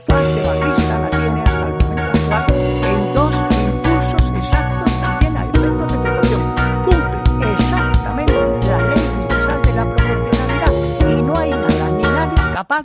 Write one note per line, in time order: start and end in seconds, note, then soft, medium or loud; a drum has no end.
0.08 0.34 D#2 medium
0.08 1.08 D#3 medium
0.08 0.31 C#4 medium
0.08 2.44 D#4 medium
0.08 2.44 F#4 medium
0.08 0.26 F#4 medium
0.08 2.44 A#4 medium
0.08 2.46 A#4 medium
0.08 0.26 A#4 medium
0.08 0.26 C#5 medium
0.08 2.45 C#5 medium
0.08 2.46 D#5 medium
0.08 8.24 F#5 medium
0.08 5.51 C#6 medium
0.08 kick loud
0.08 crash medium
0.27 muted clean electric guitar stroke soft
0.44 0.69 D#2 medium
0.44 muted clean electric guitar stroke soft
0.44 closed hi-hat medium
0.61 0.78 C#4 medium
0.61 0.78 F#4 medium
0.61 0.78 A#4 medium
0.61 0.78 C#5 medium
0.78 1.03 D#2 loud
0.78 snare loud
0.78 closed hi-hat medium
0.95 muted clean electric guitar stroke soft
1.12 1.37 D#2 medium
1.12 1.34 C#4 medium
1.12 1.29 F#4 medium
1.12 1.29 A#4 medium
1.12 1.28 C#5 medium
1.12 closed hi-hat medium
1.29 muted clean electric guitar stroke soft
1.46 1.71 D#2 loud
1.46 1.68 C#4 medium
1.46 1.63 F#4 medium
1.46 1.63 A#4 medium
1.46 1.62 C#5 medium
1.46 kick medium
1.46 closed hi-hat medium
1.63 muted clean electric guitar stroke soft
1.80 2.05 D#2 loud
1.80 muted clean electric guitar stroke soft
1.80 kick medium
1.80 closed hi-hat medium
1.97 2.13 C#4 medium
1.97 2.13 F#4 medium
1.97 2.13 A#4 medium
1.97 2.14 C#5 medium
2.14 2.39 D#2 medium
2.14 muted clean electric guitar stroke soft
2.14 snare loud
2.14 closed hi-hat medium
2.31 2.48 C#4 medium
2.31 2.47 F#4 medium
2.31 2.48 A#4 medium
2.31 2.48 C#5 medium
2.48 2.98 B1 medium
2.48 3.47 B2 medium
2.48 8.24 B3 medium
2.48 5.17 D4 medium
2.48 5.52 D4 medium
2.48 5.17 F#4 medium
2.48 5.18 B4 medium
2.48 5.18 C#5 medium
2.48 muted clean electric guitar stroke soft
2.48 kick loud
2.48 crash medium
2.65 muted clean electric guitar stroke soft
2.82 3.04 B3 medium
2.82 2.99 D4 medium
2.82 2.98 F#4 medium
2.82 2.98 C#5 medium
2.82 closed hi-hat medium
2.99 muted clean electric guitar stroke soft
3.16 3.41 B1 medium
3.16 muted clean electric guitar stroke soft
3.16 closed hi-hat medium
3.33 3.50 B3 soft
3.33 3.50 D4 medium
3.33 3.50 F#4 medium
3.33 3.50 C#5 medium
3.50 3.75 B1 loud
3.50 snare loud
3.50 closed hi-hat medium
3.50 tambourine medium
3.67 muted clean electric guitar stroke soft
3.84 4.09 B1 medium
3.84 4.06 B3 medium
3.84 4.01 D4 medium
3.84 4.00 F#4 medium
3.84 4.00 C#5 medium
3.84 closed hi-hat medium
4.01 muted clean electric guitar stroke soft
4.18 4.43 B1 loud
4.18 muted clean electric guitar stroke soft
4.18 kick medium
4.18 closed hi-hat medium
4.36 muted clean electric guitar stroke soft
4.52 4.77 B1 loud
4.52 4.69 B3 medium
4.52 4.69 D4 medium
4.52 4.69 F#4 medium
4.52 4.68 C#5 loud
4.52 kick medium
4.52 closed hi-hat medium
4.69 4.85 B3 medium
4.69 4.86 D4 medium
4.69 4.86 F#4 medium
4.69 4.86 C#5 medium
4.86 5.12 B1 loud
4.86 muted clean electric guitar stroke soft
4.86 snare loud
4.86 closed hi-hat medium
4.86 tambourine medium
5.04 5.19 B3 medium
5.04 5.20 D4 medium
5.04 5.20 F#4 medium
5.04 5.20 C#5 medium
5.20 5.46 A#1 medium
5.20 muted clean electric guitar stroke soft
5.20 kick medium
5.20 closed hi-hat medium
5.37 muted clean electric guitar stroke soft
5.54 5.80 B1 medium
5.54 6.53 B2 medium
5.54 5.76 F#3 medium
5.54 5.71 B3 medium
5.54 8.23 D#4 medium
5.54 5.71 D#4 medium
5.54 8.24 F#4 medium
5.54 5.70 A#4 medium
5.54 8.24 A#4 medium
5.54 8.24 B4 medium
5.54 8.25 A#5 medium
5.54 8.25 D#6 medium
5.54 kick loud
5.54 closed hi-hat medium
5.71 muted clean electric guitar stroke soft
5.88 6.14 B1 loud
5.88 muted clean electric guitar stroke soft
5.88 closed hi-hat medium
6.05 6.23 F#3 medium
6.05 6.23 B3 medium
6.05 6.23 D#4 medium
6.05 6.23 A#4 medium
6.23 6.48 B1 loud
6.23 snare loud
6.23 closed hi-hat medium
6.23 tambourine medium
6.40 muted clean electric guitar stroke soft
6.57 6.82 B1 loud
6.57 6.78 F#3 medium
6.57 6.74 B3 medium
6.57 6.73 D#4 medium
6.57 6.73 A#4 medium
6.57 closed hi-hat medium
6.74 muted clean electric guitar stroke soft
6.91 7.16 B1 loud
6.91 7.13 F#3 medium
6.91 7.08 B3 medium
6.91 7.07 D#4 medium
6.91 7.07 A#4 medium
6.91 kick medium
6.91 closed hi-hat medium
7.08 muted clean electric guitar stroke soft
7.25 7.50 B1 loud
7.25 muted clean electric guitar stroke soft
7.25 kick medium
7.25 closed hi-hat medium
7.42 7.58 F#3 medium
7.42 7.59 B3 medium
7.42 7.59 D#4 medium
7.42 7.59 A#4 medium
7.59 7.94 B1 medium
7.59 muted clean electric guitar stroke soft
7.59 snare loud
7.59 closed hi-hat medium
7.59 tambourine medium
7.77 7.92 F#3 medium
7.77 7.93 B3 medium
7.77 7.93 D#4 medium
7.77 7.93 A#4 medium
7.94 8.19 A1 medium
7.94 muted clean electric guitar stroke soft
7.94 kick medium
7.94 closed hi-hat medium
8.11 muted clean electric guitar stroke soft
8.27 8.53 A#1 loud
8.27 9.26 A#2 medium
8.27 8.49 G#3 medium
8.27 8.44 C#4 medium
8.27 10.62 F4 medium
8.27 8.44 F4 medium
8.27 10.62 G#4 medium
8.27 10.63 A#4 medium
8.27 12.55 A#4 medium
8.27 8.44 A#4 loud
8.27 8.35 C5 medium
8.27 10.98 F5 medium
8.27 10.98 G#5 medium
8.27 12.55 C#6 medium
8.27 kick loud
8.27 closed hi-hat medium
8.36 10.66 C#5 medium
8.45 muted clean electric guitar stroke soft
8.62 8.86 A#1 loud
8.62 muted clean electric guitar stroke soft
8.62 closed hi-hat medium
8.79 8.96 G#3 soft
8.79 8.96 C#4 medium
8.79 8.96 F4 medium
8.79 8.96 A#4 medium
8.96 9.20 A#1 medium
8.96 snare medium
8.96 closed hi-hat medium
8.96 tambourine medium
9.13 muted clean electric guitar stroke soft
9.30 9.55 A#1 medium
9.30 9.51 G#3 medium
9.30 9.46 C#4 medium
9.30 9.46 F4 medium
9.30 9.46 A#4 medium
9.30 closed hi-hat medium
9.47 muted clean electric guitar stroke soft
9.64 9.89 A#1 medium
9.64 kick medium
9.64 closed hi-hat medium
9.81 muted clean electric guitar stroke soft
9.98 10.23 A#1 loud
9.98 10.20 G#3 medium
9.98 10.15 C#4 medium
9.98 10.14 F4 medium
9.98 10.14 A#4 medium
9.98 kick medium
9.98 closed hi-hat medium
10.15 muted clean electric guitar stroke soft
10.32 10.57 A#1 loud
10.32 muted clean electric guitar stroke soft
10.32 snare loud
10.32 closed hi-hat medium
10.32 tambourine medium
10.49 10.65 G#3 medium
10.49 10.65 C#4 medium
10.49 10.66 F4 medium
10.49 10.66 A#4 medium
10.66 10.91 D2 medium
10.66 11.00 F4 medium
10.66 11.01 G#4 medium
10.66 11.00 A#4 medium
10.66 11.01 C#5 medium
10.66 muted clean electric guitar stroke soft
10.66 kick medium
10.66 open hi-hat medium
10.83 muted clean electric guitar stroke soft
11.00 11.25 D#2 medium
11.00 11.99 D#3 medium
11.00 11.22 A#3 medium
11.00 11.17 C#4 medium
11.00 12.55 D#4 medium
11.00 12.55 F#4 medium
11.00 11.17 F#4 medium
11.00 11.16 A#4 medium
11.00 12.55 A#4 medium
11.00 12.55 C#5 medium
11.00 12.55 D#5 medium
11.00 12.55 F#5 medium
11.00 kick loud
11.00 closed hi-hat medium
11.17 muted clean electric guitar stroke soft
11.34 11.59 D#2 loud
11.34 muted clean electric guitar stroke soft
11.34 closed hi-hat medium
11.52 11.69 A#3 medium
11.52 11.69 C#4 medium
11.52 11.69 F#4 medium
11.52 11.68 A#4 medium
11.69 11.94 D#2 medium
11.69 snare loud
11.69 closed hi-hat medium
11.69 tambourine medium
11.86 muted clean electric guitar stroke soft
12.03 12.27 D#2 loud
12.03 12.24 A#3 medium
12.03 12.20 C#4 medium
12.03 12.19 F#4 medium
12.03 12.19 A#4 loud
12.03 closed hi-hat medium
12.20 muted clean electric guitar stroke medium
12.37 12.55 D#2 loud
12.37 12.55 A#3 medium
12.37 12.54 C#4 medium
12.37 12.53 F#4 loud
12.37 12.53 A#4 medium
12.37 kick medium
12.37 closed hi-hat medium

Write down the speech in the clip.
fase bajista la tiene hasta el momento actual en dos impulsos exactos también a efectos de proporción. Cumple exactamente la ley universal de la proporcionalidad y no hay nada ni nadie capaz